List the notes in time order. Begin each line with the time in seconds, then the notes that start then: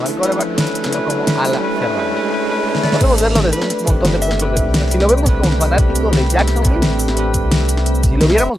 Already playing: A3 C#4 D4 E4 B4 C#5 A5, riser
0.06 open hi-hat
0.20 A3 C#4 D4, closed hi-hat
0.24 E4 B4
0.32 closed hi-hat
0.41 closed hi-hat
0.55 A3 C#4 D4, snare, closed hi-hat
0.59 E4 B4
0.67 closed hi-hat
0.75 closed hi-hat
0.84 snare, closed hi-hat
0.90 A3 C#4 D4, snare, closed hi-hat
0.94 E4 B4
1.10 closed hi-hat
1.24 A3 C#4 D4, snare, closed hi-hat
1.28 E4 B4
1.45 open hi-hat
1.53 snare
1.59 A3 C#4 D4
1.63 E4 B4
1.76 A3 C#4 D4
1.80 E4 B4
1.94 A3 C#4 D4
1.98 E4 B4
2.11 A3 C#4 D4 E4
2.17 B4
2.29 A3 C#4 D4
2.33 E4 B4
2.46 A3 C#4 D4
2.50 E4 B4
2.63 A3 C#4 D4
2.67 E4 B4
2.75 snare
2.81 A3 C#4 D4 D5, snare
2.85 E4 B4
2.92 snare
2.98 A1 A3 C4 D4 G4 C5 D5 B5, kick, closed hi-hat, crash
3.03 A4
3.18 closed hi-hat, cabasa
3.35 snare, closed hi-hat
3.53 B4, closed hi-hat, cabasa
3.62 snare
3.70 snare, closed hi-hat
3.79 cabasa
3.85 G1 A3 C4 D4, kick, closed hi-hat, cabasa
3.89 G4 B4
4.05 snare, closed hi-hat
4.22 E5, open hi-hat, cabasa
4.31 snare
4.37 A3 C4 D4, closed hi-hat
4.41 G4 B4
4.57 kick, closed hi-hat, cabasa
4.66 C2
4.74 snare, closed hi-hat
4.91 closed hi-hat, cabasa
5.00 snare
5.09 closed hi-hat
5.18 cabasa
5.24 A3 C4 D4, kick, closed hi-hat, cabasa
5.28 G4 B4
5.43 snare, closed hi-hat
5.52 snare
5.61 open hi-hat, cabasa
5.75 A3 C4 D4 G4 E5, kick, closed hi-hat
5.81 B4
5.96 closed hi-hat, cabasa
6.04 C2
6.13 snare, closed hi-hat
6.30 closed hi-hat, cabasa
6.39 snare
6.48 snare, closed hi-hat
6.56 cabasa
6.62 A3 C4 D4, kick, closed hi-hat, cabasa
6.66 G4 B4
6.82 A1, snare, closed hi-hat
6.99 open hi-hat, cabasa
7.08 A1, snare
7.14 A3 C4 D4, closed hi-hat
7.18 G4 B4
7.34 kick, closed hi-hat, cabasa
7.43 C2
7.51 snare, closed hi-hat
7.69 closed hi-hat, cabasa
7.77 snare
7.86 closed hi-hat
7.95 cabasa
8.03 kick, closed hi-hat, cabasa
8.21 snare, closed hi-hat
8.30 snare
8.38 E1 E5, open hi-hat, cabasa